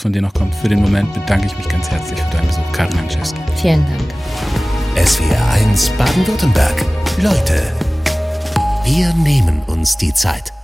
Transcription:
0.35 fm bass D#2, string section D#3 C#4 D#4 F#4 F#5, kick, closed hi-hat, muted conga, low conga
0.50 muted conga
0.61 closed hi-hat, high conga
0.76 fm bass D#2, closed hi-hat
0.87 fm bass D#3, kick, snare, clap, muted conga
1.01 fm bass D#3, closed hi-hat, muted conga
1.13 closed hi-hat
1.28 fm bass D#2, closed hi-hat
1.39 kick, closed hi-hat, muted conga
1.66 fm bass D#2, closed hi-hat, high conga
1.80 closed hi-hat
1.92 fm bass D#3, kick, snare, clap, high conga
2.06 closed hi-hat, muted conga, high conga, low conga
2.18 fm bass D#2, open hi-hat
2.32 fm bass D2, closed hi-hat, high conga, low conga
2.43 fm bass D#2, kick, closed hi-hat, low conga
2.58 closed hi-hat, muted conga
2.68 closed hi-hat, high conga
2.84 fm bass F#2, closed hi-hat
2.95 kick, snare, clap
3.10 fm bass D#2, closed hi-hat
3.21 fm bass D#3, closed hi-hat
3.36 closed hi-hat
3.47 fm bass D#2, kick, closed hi-hat, muted conga
3.61 muted conga
3.74 fm bass D#2, closed hi-hat, high conga
3.88 string section A#3 A#4, closed hi-hat
3.99 fm bass C#2, string section B3 B4, kick, snare, clap, muted conga, high conga
4.08 string section C#4 C#5
4.14 string section D#5, muted conga, high conga, low conga
4.18 string section D#4
4.26 fm bass A#1, string section F4 F5, snare, open hi-hat
4.35 string section F#4 F#5
4.40 string section G#4, closed hi-hat, high conga, low conga
4.44 string section G#5
4.51 fm bass B1, string section A#3 B3 D#4 A#4 A#5, kick, closed hi-hat, muted conga, low conga
4.66 closed hi-hat, muted conga
4.77 closed hi-hat, high conga
4.92 fm bass B1, closed hi-hat
5.03 kick, snare, clap, muted conga
5.17 closed hi-hat
5.29 fm bass A#2, closed hi-hat
5.44 closed hi-hat
5.55 kick, closed hi-hat
5.71 closed hi-hat
5.82 fm bass B1, closed hi-hat, high conga
5.97 closed hi-hat
6.08 fm bass B2, kick, snare, clap, high conga
6.23 closed hi-hat, muted conga, high conga, low conga
6.34 fm bass C#2, open hi-hat
6.48 fm bass A#1, closed hi-hat, high conga, low conga
6.60 fm bass B1, kick, closed hi-hat, muted conga, low conga
6.75 closed hi-hat
6.86 closed hi-hat, high conga
7.01 fm bass B1, closed hi-hat
7.12 kick, snare, clap, muted conga
7.27 fm bass B1, muted conga
7.38 fm bass B2, open hi-hat
7.53 closed hi-hat
7.65 fm bass A#2, kick, snare, muted conga
7.91 fm bass B1, snare, high conga
8.17 fm bass B1, kick, snare, muted conga, high conga
8.32 snare, high conga, low conga
8.43 fm bass A#1, snare
8.58 snare, high conga, low conga

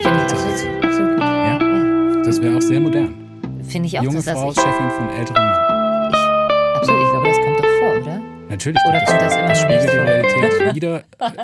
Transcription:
Already playing: electric slide guitar A4
0.05 upright bass C2, grand piano E4 G4 B4 C5, electric slide guitar G4
0.83 electric slide guitar E4
1.18 upright bass B1, electric slide guitar D4
1.61 electric slide guitar E4
2.30 upright bass A1
3.43 upright bass C2
4.56 upright bass E2, grand piano E4 G4 C5 B5
5.36 electric slide guitar E5
5.69 upright bass D2
6.13 electric slide guitar D#5
6.50 electric slide guitar D5
6.82 upright bass C2
6.88 electric slide guitar C5
7.25 electric slide guitar A4
7.63 electric slide guitar A4
7.95 upright bass E2
8.76 electric slide guitar G5
8.95 electric slide guitar F5
9.07 upright bass F2, grand piano D#4 G4 A4 C5
9.11 electric slide guitar E5
9.31 electric slide guitar F5
9.50 electric slide guitar E5
9.70 electric slide guitar D5
9.88 electric slide guitar C5
10.07 electric slide guitar D5
10.20 upright bass G2, electric slide guitar C5
10.43 electric slide guitar A4
10.60 electric slide guitar G4

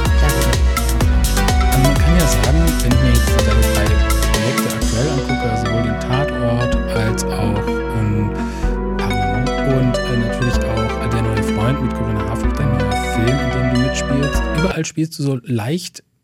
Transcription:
Already playing: analog synth bass A#1, analog synth pad C#3 F#3 A#3 E4
0.05 supersaw synth F#3 E4 A#4, synth pluck A#3, digital synth lead C#5, synth bell C#5, kick, closed hi-hat, shaker
0.18 synth pluck C#5
0.29 supersaw synth F#3 E4 A#4, open hi-hat, shaker
0.41 snare, closed hi-hat, shaker
0.53 kick, snare, closed hi-hat, shaker
0.65 supersaw synth F#3 E4 E5
0.77 synth pluck A#3, open hi-hat, high woodblock, shaker
0.89 closed hi-hat, shaker
1.01 analog synth bass G1, analog synth pad D3 G3 B3 F#4, supersaw synth G3 F#4 B4, synth pluck B3, kick, closed hi-hat, shaker
1.24 open hi-hat, shaker
1.37 supersaw synth G3 F#4 B4, synth pluck G4, closed hi-hat, shaker
1.48 synth pluck B3, digital synth lead F#5, synth bell F#5, kick, snare, closed hi-hat, shaker
1.61 synth pluck G4, high woodblock
1.72 supersaw synth G3 F#4 B4, synth pluck B3, open hi-hat, shaker
1.84 synth pluck B4, synth bell E5, digital synth lead E5, closed hi-hat, shaker
1.96 supersaw synth G3 F#4 B4, synth pluck B3, kick, closed hi-hat, shaker
2.08 synth pluck D5
2.20 supersaw synth G3 F#4 B4, open hi-hat, shaker
2.32 closed hi-hat, shaker
2.43 kick, snare, closed hi-hat, shaker
2.56 supersaw synth G3 F#4 E5
2.67 synth pluck B3, open hi-hat, shaker
2.80 closed hi-hat, shaker
2.91 analog synth bass C2, analog synth pad C3 A3 E4, supersaw synth A3 E4 C5, synth pluck A3, digital synth lead D5, synth bell D5, kick, closed hi-hat, shaker
3.15 open hi-hat, shaker
3.27 supersaw synth A3 E4 C5, synth pluck G4, kick, closed hi-hat, shaker
3.39 synth pluck A3, digital synth lead C5, synth bell C5, kick, snare, closed hi-hat, shaker
3.51 synth pluck G4, high woodblock
3.62 supersaw synth A3 E4 C5, synth pluck A3, open hi-hat, shaker
3.75 synth pluck A4, closed hi-hat, shaker
3.86 analog synth bass A1, analog synth pad C#3 E3, supersaw synth A3 E4 C#5, synth pluck A3, digital synth lead C#5, synth bell C#5, kick, closed hi-hat, shaker
3.99 synth pluck E5
4.10 open hi-hat, high woodblock, shaker
4.22 supersaw synth A3 E4 C#5, snare, closed hi-hat, shaker
4.34 snare, closed hi-hat, shaker
4.58 supersaw synth A3 E4 C#5, synth pluck A3, open hi-hat, high woodblock, shaker
4.70 closed hi-hat, shaker
4.82 analog synth bass B1, analog synth pad D3 F#3 B3 F#4, supersaw synth B3 F#4 D5, synth pluck B3, crash
5.18 synth pluck B4
5.29 synth pluck B3, digital synth lead F#5
5.42 synth pluck B4
5.53 synth pluck B3
5.65 synth pluck D5, digital synth lead E5
5.77 synth pluck B3
5.89 synth pluck F#5
6.13 digital synth lead D5
6.48 synth pluck B3
6.61 digital synth lead C#5
6.72 analog synth bass A#1, analog synth pad C#3 F#3 A#3 E4, supersaw synth F#3 E4 A#4, synth pluck A#3
6.96 digital synth lead A#4
7.08 synth pluck F#4
7.20 synth pluck A#3
7.32 synth pluck F#4
7.44 synth pluck A#3
7.56 synth pluck A#4
7.67 synth pluck A#3, digital synth lead A#4
7.80 synth pluck C#5
8.39 synth pluck A#3
8.62 analog synth bass G1, analog synth pad D3 G3 B3 F#4, supersaw synth G3 F#4 B4, synth pluck B3
8.99 synth pluck G4
9.10 synth pluck B3, digital synth lead F#5
9.23 synth pluck G4
9.34 synth pluck B3
9.46 synth pluck B4, digital synth lead E5
9.58 synth pluck B3
9.70 synth pluck D5
9.94 digital synth lead D5
10.29 synth pluck B3
10.42 digital synth lead C5
10.53 analog synth bass C2, analog synth pad E3 A3 C4 G4, supersaw synth A3 E4 C5, synth pluck A3
10.77 digital synth lead A4
10.89 synth pluck G4
11.01 synth pluck A3
11.13 synth pluck G4
11.24 synth pluck A3
11.37 synth pluck A4
11.48 synth pluck A3, digital synth lead A4
11.61 synth pluck C5
12.20 synth pluck E4
12.43 analog synth bass B1, analog synth pad D3 F#3 B3 F#4, synth pluck B3, supersaw synth B3 F#4 D5
12.80 synth pluck B4
12.91 synth pluck B3, digital synth lead F#5
13.04 synth pluck B4
13.15 synth pluck B3
13.27 synth pluck D5, digital synth lead E5
13.39 synth pluck B3
13.51 synth pluck F#5
13.75 digital synth lead D5
14.10 synth pluck B3
14.23 digital synth lead C#5
14.34 analog synth bass A#1, analog synth pad C#3 A#3 E4, supersaw synth F#3 E4 A#4, synth pluck A#3
14.58 digital synth lead A#4

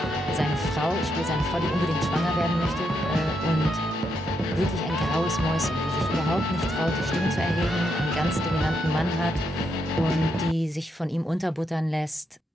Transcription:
Already playing: overdriven electric guitar A2 E3 A3 B3 A4, string machine B3 E4 A4 B4, lead electric guitar F#4
0.04 floor tom
0.14 picked electric bass F#1, overdriven electric guitar E3 A3 B3 A4, tambourine
0.28 floor tom
0.38 overdriven electric guitar A2 E3 A3 B3 A4, lead electric guitar G#4, floor tom, mid tom, tambourine
0.52 picked electric bass F#1, floor tom
0.64 overdriven electric guitar E3 A3 B3 A4, lead electric guitar A4, kick, floor tom, tambourine
0.90 picked electric bass E2, overdriven electric guitar A2 E3 A3 B3 A4, tambourine
1.03 floor tom
1.14 overdriven electric guitar E3 A3 B3 A4, lead electric guitar B4, tambourine
1.28 picked electric bass A1
1.40 picked electric bass F#1, overdriven electric guitar F#2 C#3 F#3 A3 C#4 A4, string machine A3 C#4 F#4 A4, kick, tambourine
1.64 overdriven electric guitar F#2 C#3 F#3 A3 C#4 A4, lead electric guitar C#5, floor tom, tambourine
1.91 overdriven electric guitar F#3 A3 C#4 A4, tambourine
2.02 floor tom, mid tom
2.15 picked electric bass D#2, overdriven electric guitar F#3 A3 C#4 A4, lead electric guitar D#5, snare, tambourine
2.28 floor tom
2.41 overdriven electric guitar F#2 C#3 F#3 A3 C#4 A4, floor tom, mid tom, tambourine
2.53 picked electric bass D#2
2.65 overdriven electric guitar F#3 A3 C#4 A4, lead electric guitar C#5, kick, floor tom, tambourine
2.90 picked electric bass C#2, overdriven electric guitar F#2 C#3 F#3 A3 C#4 A4, floor tom
3.03 floor tom
3.15 overdriven electric guitar F#3 A3 C#4 A4, lead electric guitar E5, snare, mid tom, tambourine
3.28 picked electric bass F#1, floor tom
3.40 overdriven electric guitar F#3 A3 C#4 A4, tambourine
3.64 picked electric bass A1, overdriven electric guitar A2 E3 A3 B3 A4, string machine B3 E4, lead electric guitar D#5, kick, floor tom, tambourine
3.89 overdriven electric guitar A3 B3 A4, tambourine
4.03 floor tom
4.15 picked electric bass F#1, overdriven electric guitar E3 A3 B3 A4, tambourine
4.28 floor tom
4.39 overdriven electric guitar A2 E3 A3 B3 A4, floor tom, mid tom, tambourine
4.52 picked electric bass F#1, floor tom
4.63 overdriven electric guitar E3 A3 B3 A4, kick, floor tom, tambourine
4.88 picked electric bass E2, overdriven electric guitar A2 E3 A3 B3 A4, lead electric guitar C#5
5.01 floor tom
5.12 overdriven electric guitar E3 A3 B3 A4, tambourine
5.26 picked electric bass A1
5.37 picked electric bass F#1, overdriven electric guitar F#2 C#3 F#3 A3 C#4 A4, string machine A3 C#4 F#4 A4, lead electric guitar C#5, kick, tambourine
5.63 overdriven electric guitar F#2 C#3 F#3 A3 C#4 A4, lead electric guitar D#5, floor tom, tambourine
5.86 overdriven electric guitar F#3 A3 C#4 A4, tambourine
6.01 floor tom, mid tom
6.12 picked electric bass D#2, overdriven electric guitar F#3 A3 C#4 A4, lead electric guitar E5, snare, tambourine
6.26 floor tom
6.37 overdriven electric guitar F#2 C#3 F#3 A3 C#4 A4, floor tom, mid tom, tambourine
6.50 picked electric bass D#2
6.61 overdriven electric guitar F#3 A3 C#4 A4, lead electric guitar F#5, kick, floor tom, tambourine
6.86 picked electric bass C#2, overdriven electric guitar F#2 C#3 F#3 A3 C#4 A4, floor tom, tambourine
7.00 floor tom
7.12 picked electric bass F#1, overdriven electric guitar F#3 A3 C#4 A4, lead electric guitar G#5, snare, tambourine
7.26 high tom
7.37 picked electric bass G#1, overdriven electric guitar F#3 A3 C#4 A4, mid tom, tambourine
7.50 floor tom
7.62 picked electric bass A1, overdriven electric guitar A2 E3 A3 B3 A4, string machine B3 E4, lead electric guitar F#5, kick, floor tom, crash, tambourine
7.85 overdriven electric guitar A3 B3 A4, tambourine
7.99 floor tom
8.11 picked electric bass F#1, overdriven electric guitar E3 A3 B3 A4, lead electric guitar E5, tambourine
8.25 floor tom
8.35 overdriven electric guitar A2 E3 A3 B3 A4, floor tom, mid tom, tambourine
8.49 picked electric bass F#1, floor tom
8.61 overdriven electric guitar E3 A3 B3 A4, lead electric guitar F#5, kick, floor tom, tambourine
8.85 picked electric bass E2, overdriven electric guitar A2 E3 A3 B3 A4, tambourine
8.98 floor tom
9.10 overdriven electric guitar E3 A3 B3 A4, tambourine
9.23 picked electric bass A1
9.34 picked electric bass F#1, overdriven electric guitar F#2 C#3 F#3 A3 C#4 A4, string machine C#4 F#4, kick, tambourine
9.58 overdriven electric guitar F#2 C#3 F#3 A3 C#4 A4, floor tom, tambourine
9.82 overdriven electric guitar F#3 A3 C#4 A4, tambourine
9.98 floor tom, mid tom
10.07 picked electric bass D#2, overdriven electric guitar F#3 A3 C#4 A4, snare, tambourine
10.22 floor tom
10.33 overdriven electric guitar F#2 C#3 F#3 A3 C#4 A4, floor tom, mid tom, tambourine
10.47 picked electric bass D#2

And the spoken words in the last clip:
seine Frau. Ich spiele seine Frau, die unbedingt schwanger werden möchte. Äh, und wirklich ein graues Mäuschen, die sich überhaupt nicht traut, die Stimme zu erheben, einen ganz dominanten Mann hat und die sich von ihm unterbuttern lässt.